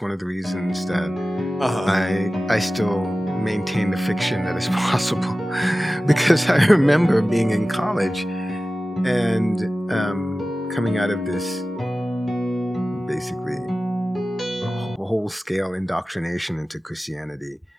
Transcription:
0, 0, Header, 1, 2, 480
1, 0, Start_track
1, 0, Key_signature, 6, "major"
1, 0, Tempo, 944882
1, 220, Time_signature, 4, 2, 24, 8
1, 3096, Tempo, 956938
1, 5016, Tempo, 941915
1, 7583, End_track
2, 0, Start_track
2, 0, Title_t, "Steel-string acoustic guitar"
2, 0, Program_c, 0, 25
2, 224, Note_on_c, 0, 42, 46
2, 226, Note_on_c, 0, 63, 43
2, 352, Note_on_c, 0, 66, 37
2, 466, Note_on_c, 0, 54, 39
2, 590, Note_on_c, 0, 68, 42
2, 699, Note_on_c, 0, 49, 42
2, 702, Note_off_c, 0, 66, 0
2, 704, Note_on_c, 0, 66, 42
2, 823, Note_off_c, 0, 68, 0
2, 825, Note_on_c, 0, 70, 40
2, 942, Note_off_c, 0, 54, 0
2, 943, Note_off_c, 0, 49, 0
2, 944, Note_on_c, 0, 54, 43
2, 1062, Note_off_c, 0, 66, 0
2, 1064, Note_on_c, 0, 66, 41
2, 1177, Note_off_c, 0, 42, 0
2, 1182, Note_off_c, 0, 63, 0
2, 1183, Note_on_c, 0, 42, 57
2, 1188, Note_on_c, 0, 63, 51
2, 1304, Note_off_c, 0, 66, 0
2, 1307, Note_on_c, 0, 66, 38
2, 1418, Note_off_c, 0, 54, 0
2, 1420, Note_on_c, 0, 54, 47
2, 1539, Note_off_c, 0, 70, 0
2, 1545, Note_on_c, 0, 70, 41
2, 1659, Note_off_c, 0, 66, 0
2, 1659, Note_on_c, 0, 49, 46
2, 1661, Note_on_c, 0, 66, 46
2, 1775, Note_off_c, 0, 70, 0
2, 1781, Note_on_c, 0, 70, 38
2, 1897, Note_off_c, 0, 49, 0
2, 1898, Note_off_c, 0, 54, 0
2, 1900, Note_on_c, 0, 54, 52
2, 2013, Note_off_c, 0, 66, 0
2, 2015, Note_on_c, 0, 66, 47
2, 2108, Note_off_c, 0, 63, 0
2, 2108, Note_off_c, 0, 70, 0
2, 2126, Note_off_c, 0, 42, 0
2, 2128, Note_on_c, 0, 47, 56
2, 2131, Note_on_c, 0, 62, 46
2, 2253, Note_off_c, 0, 66, 0
2, 2255, Note_on_c, 0, 66, 43
2, 2367, Note_off_c, 0, 54, 0
2, 2374, Note_on_c, 0, 54, 49
2, 2496, Note_on_c, 0, 73, 42
2, 2609, Note_off_c, 0, 54, 0
2, 2614, Note_off_c, 0, 66, 0
2, 2615, Note_on_c, 0, 54, 45
2, 2620, Note_on_c, 0, 66, 47
2, 2734, Note_off_c, 0, 73, 0
2, 2736, Note_on_c, 0, 70, 44
2, 2845, Note_off_c, 0, 54, 0
2, 2851, Note_on_c, 0, 54, 46
2, 2969, Note_off_c, 0, 66, 0
2, 2975, Note_on_c, 0, 66, 46
2, 3087, Note_off_c, 0, 47, 0
2, 3090, Note_off_c, 0, 62, 0
2, 3093, Note_on_c, 0, 47, 62
2, 3096, Note_on_c, 0, 62, 56
2, 3205, Note_off_c, 0, 66, 0
2, 3211, Note_on_c, 0, 66, 47
2, 3325, Note_off_c, 0, 54, 0
2, 3331, Note_on_c, 0, 54, 50
2, 3452, Note_off_c, 0, 70, 0
2, 3456, Note_on_c, 0, 71, 49
2, 3561, Note_off_c, 0, 54, 0
2, 3567, Note_off_c, 0, 66, 0
2, 3567, Note_on_c, 0, 54, 51
2, 3573, Note_on_c, 0, 66, 45
2, 3691, Note_off_c, 0, 71, 0
2, 3693, Note_on_c, 0, 74, 44
2, 3804, Note_off_c, 0, 54, 0
2, 3810, Note_on_c, 0, 54, 53
2, 3928, Note_off_c, 0, 66, 0
2, 3934, Note_on_c, 0, 66, 51
2, 4027, Note_off_c, 0, 66, 0
2, 4028, Note_off_c, 0, 47, 0
2, 4028, Note_off_c, 0, 74, 0
2, 4030, Note_off_c, 0, 62, 0
2, 4054, Note_on_c, 0, 42, 52
2, 4058, Note_on_c, 0, 70, 51
2, 4299, Note_on_c, 0, 66, 44
2, 4528, Note_off_c, 0, 54, 0
2, 4534, Note_on_c, 0, 54, 50
2, 5009, Note_on_c, 0, 49, 53
2, 5250, Note_off_c, 0, 70, 0
2, 5256, Note_on_c, 0, 70, 49
2, 5490, Note_off_c, 0, 54, 0
2, 5491, Note_off_c, 0, 49, 0
2, 5492, Note_on_c, 0, 54, 50
2, 5497, Note_on_c, 0, 63, 44
2, 5727, Note_off_c, 0, 70, 0
2, 5733, Note_on_c, 0, 70, 47
2, 5945, Note_off_c, 0, 70, 0
2, 5947, Note_off_c, 0, 63, 0
2, 5964, Note_off_c, 0, 42, 0
2, 5966, Note_on_c, 0, 47, 58
2, 5972, Note_on_c, 0, 71, 57
2, 6071, Note_off_c, 0, 66, 0
2, 6216, Note_on_c, 0, 66, 45
2, 6451, Note_off_c, 0, 54, 0
2, 6454, Note_on_c, 0, 54, 52
2, 6932, Note_off_c, 0, 54, 0
2, 6932, Note_on_c, 0, 54, 53
2, 7169, Note_off_c, 0, 71, 0
2, 7171, Note_on_c, 0, 68, 45
2, 7292, Note_off_c, 0, 68, 0
2, 7292, Note_on_c, 0, 71, 38
2, 7406, Note_off_c, 0, 47, 0
2, 7408, Note_on_c, 0, 46, 50
2, 7583, Note_off_c, 0, 46, 0
2, 7583, Note_off_c, 0, 54, 0
2, 7583, Note_off_c, 0, 66, 0
2, 7583, Note_off_c, 0, 71, 0
2, 7583, End_track
0, 0, End_of_file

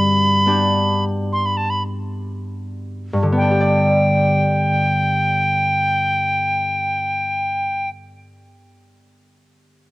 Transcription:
0, 0, Header, 1, 3, 480
1, 0, Start_track
1, 0, Key_signature, 1, "major"
1, 0, Tempo, 1252610
1, 180, Tempo, 1360544
1, 660, Tempo, 1558442
1, 1135, Time_signature, 3, 2, 24, 8
1, 2100, Tempo, 1583113
1, 3133, End_track
2, 0, Start_track
2, 0, Title_t, "Tin whistle"
2, 0, Program_c, 0, 75
2, 0, Note_on_c, 0, 83, 60
2, 383, Note_off_c, 0, 83, 0
2, 482, Note_on_c, 0, 84, 47
2, 528, Note_on_c, 0, 83, 46
2, 533, Note_off_c, 0, 84, 0
2, 569, Note_on_c, 0, 81, 45
2, 574, Note_off_c, 0, 83, 0
2, 615, Note_on_c, 0, 83, 44
2, 620, Note_off_c, 0, 81, 0
2, 660, Note_off_c, 0, 83, 0
2, 1136, Note_on_c, 0, 79, 54
2, 2521, Note_off_c, 0, 79, 0
2, 3133, End_track
3, 0, Start_track
3, 0, Title_t, "Harp"
3, 0, Program_c, 1, 46
3, 0, Note_on_c, 1, 43, 46
3, 0, Note_on_c, 1, 60, 35
3, 0, Note_on_c, 1, 62, 32
3, 177, Note_on_c, 1, 59, 35
3, 179, Note_off_c, 1, 62, 0
3, 180, Note_on_c, 1, 62, 33
3, 182, Note_on_c, 1, 67, 36
3, 198, Note_off_c, 1, 60, 0
3, 1057, Note_off_c, 1, 43, 0
3, 1061, Note_on_c, 1, 43, 37
3, 1090, Note_on_c, 1, 50, 31
3, 1119, Note_off_c, 1, 59, 0
3, 1120, Note_on_c, 1, 59, 33
3, 1122, Note_off_c, 1, 62, 0
3, 1123, Note_off_c, 1, 67, 0
3, 1149, Note_on_c, 1, 62, 29
3, 1177, Note_on_c, 1, 67, 31
3, 1207, Note_on_c, 1, 74, 38
3, 2448, Note_off_c, 1, 43, 0
3, 2476, Note_off_c, 1, 50, 0
3, 2506, Note_off_c, 1, 59, 0
3, 2534, Note_off_c, 1, 62, 0
3, 2562, Note_off_c, 1, 67, 0
3, 2591, Note_off_c, 1, 74, 0
3, 3133, End_track
0, 0, End_of_file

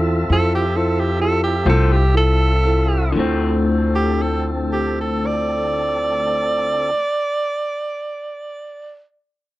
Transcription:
0, 0, Header, 1, 6, 480
1, 0, Start_track
1, 0, Key_signature, -1, "minor"
1, 0, Tempo, 884956
1, 651, Tempo, 944882
1, 1131, Tempo, 1011804
1, 1611, Time_signature, 12, 3, 24, 8
1, 1611, Tempo, 1047120
1, 4560, End_track
2, 0, Start_track
2, 0, Title_t, "Tenor saxophone"
2, 0, Program_c, 0, 66
2, 176, Note_on_c, 0, 69, 99
2, 282, Note_off_c, 0, 69, 0
2, 298, Note_on_c, 0, 67, 87
2, 415, Note_on_c, 0, 69, 79
2, 423, Note_off_c, 0, 67, 0
2, 539, Note_on_c, 0, 67, 78
2, 547, Note_off_c, 0, 69, 0
2, 649, Note_off_c, 0, 67, 0
2, 657, Note_on_c, 0, 69, 100
2, 764, Note_off_c, 0, 69, 0
2, 770, Note_on_c, 0, 67, 84
2, 880, Note_off_c, 0, 67, 0
2, 902, Note_on_c, 0, 69, 89
2, 1015, Note_on_c, 0, 67, 89
2, 1023, Note_off_c, 0, 69, 0
2, 1126, Note_off_c, 0, 67, 0
2, 1143, Note_on_c, 0, 69, 104
2, 1602, Note_off_c, 0, 69, 0
2, 1977, Note_on_c, 0, 67, 74
2, 2097, Note_on_c, 0, 69, 66
2, 2104, Note_off_c, 0, 67, 0
2, 2206, Note_off_c, 0, 69, 0
2, 2330, Note_on_c, 0, 67, 73
2, 2442, Note_off_c, 0, 67, 0
2, 2460, Note_on_c, 0, 69, 64
2, 2578, Note_on_c, 0, 74, 78
2, 2585, Note_off_c, 0, 69, 0
2, 4302, Note_off_c, 0, 74, 0
2, 4560, End_track
3, 0, Start_track
3, 0, Title_t, "Tonewheel organ"
3, 0, Program_c, 1, 16
3, 0, Note_on_c, 1, 60, 64
3, 0, Note_on_c, 1, 65, 64
3, 0, Note_on_c, 1, 69, 65
3, 0, Note_on_c, 1, 76, 67
3, 1592, Note_off_c, 1, 60, 0
3, 1594, Note_off_c, 1, 65, 0
3, 1595, Note_off_c, 1, 69, 0
3, 1595, Note_off_c, 1, 76, 0
3, 1604, Note_on_c, 1, 69, 53
3, 1606, Note_on_c, 1, 60, 56
3, 3330, Note_off_c, 1, 69, 0
3, 3332, Note_off_c, 1, 60, 0
3, 4560, End_track
4, 0, Start_track
4, 0, Title_t, "Tine electric piano"
4, 0, Program_c, 2, 4
4, 0, Note_on_c, 2, 64, 62
4, 0, Note_on_c, 2, 65, 52
4, 0, Note_on_c, 2, 69, 64
4, 110, Note_off_c, 2, 64, 0
4, 110, Note_off_c, 2, 65, 0
4, 113, Note_off_c, 2, 69, 0
4, 164, Note_on_c, 2, 64, 56
4, 171, Note_on_c, 2, 65, 54
4, 175, Note_on_c, 2, 72, 61
4, 344, Note_off_c, 2, 64, 0
4, 347, Note_off_c, 2, 65, 0
4, 350, Note_off_c, 2, 72, 0
4, 414, Note_on_c, 2, 64, 53
4, 418, Note_on_c, 2, 65, 48
4, 421, Note_on_c, 2, 72, 61
4, 593, Note_off_c, 2, 64, 0
4, 596, Note_off_c, 2, 65, 0
4, 597, Note_off_c, 2, 72, 0
4, 647, Note_on_c, 2, 64, 57
4, 651, Note_on_c, 2, 65, 55
4, 658, Note_on_c, 2, 67, 60
4, 826, Note_off_c, 2, 64, 0
4, 828, Note_off_c, 2, 65, 0
4, 831, Note_off_c, 2, 67, 0
4, 888, Note_on_c, 2, 64, 51
4, 888, Note_on_c, 2, 65, 48
4, 894, Note_on_c, 2, 72, 56
4, 1070, Note_off_c, 2, 64, 0
4, 1070, Note_off_c, 2, 65, 0
4, 1073, Note_off_c, 2, 72, 0
4, 1128, Note_on_c, 2, 64, 53
4, 1132, Note_on_c, 2, 65, 49
4, 1135, Note_on_c, 2, 69, 58
4, 1306, Note_off_c, 2, 64, 0
4, 1307, Note_off_c, 2, 65, 0
4, 1309, Note_off_c, 2, 69, 0
4, 1373, Note_on_c, 2, 64, 51
4, 1374, Note_on_c, 2, 65, 49
4, 1380, Note_on_c, 2, 69, 60
4, 1552, Note_off_c, 2, 64, 0
4, 1553, Note_off_c, 2, 65, 0
4, 1555, Note_off_c, 2, 69, 0
4, 1597, Note_on_c, 2, 64, 52
4, 1612, Note_on_c, 2, 65, 50
4, 1631, Note_on_c, 2, 72, 55
4, 3322, Note_off_c, 2, 64, 0
4, 3336, Note_off_c, 2, 65, 0
4, 3355, Note_off_c, 2, 72, 0
4, 4560, End_track
5, 0, Start_track
5, 0, Title_t, "Clean electric guitar"
5, 0, Program_c, 3, 27
5, 886, Note_on_c, 3, 65, 66
5, 887, Note_on_c, 3, 57, 60
5, 888, Note_on_c, 3, 60, 62
5, 892, Note_on_c, 3, 50, 52
5, 1032, Note_off_c, 3, 65, 0
5, 1033, Note_off_c, 3, 57, 0
5, 1033, Note_off_c, 3, 60, 0
5, 1035, Note_off_c, 3, 50, 0
5, 1597, Note_on_c, 3, 50, 66
5, 1616, Note_on_c, 3, 57, 64
5, 1628, Note_on_c, 3, 60, 65
5, 3340, Note_off_c, 3, 50, 0
5, 3359, Note_off_c, 3, 57, 0
5, 3371, Note_off_c, 3, 60, 0
5, 4560, End_track
6, 0, Start_track
6, 0, Title_t, "Upright bass"
6, 0, Program_c, 4, 32
6, 0, Note_on_c, 4, 40, 91
6, 146, Note_off_c, 4, 40, 0
6, 161, Note_on_c, 4, 41, 77
6, 864, Note_off_c, 4, 41, 0
6, 882, Note_on_c, 4, 36, 88
6, 1589, Note_off_c, 4, 36, 0
6, 1611, Note_on_c, 4, 38, 76
6, 3335, Note_off_c, 4, 38, 0
6, 4560, End_track
0, 0, End_of_file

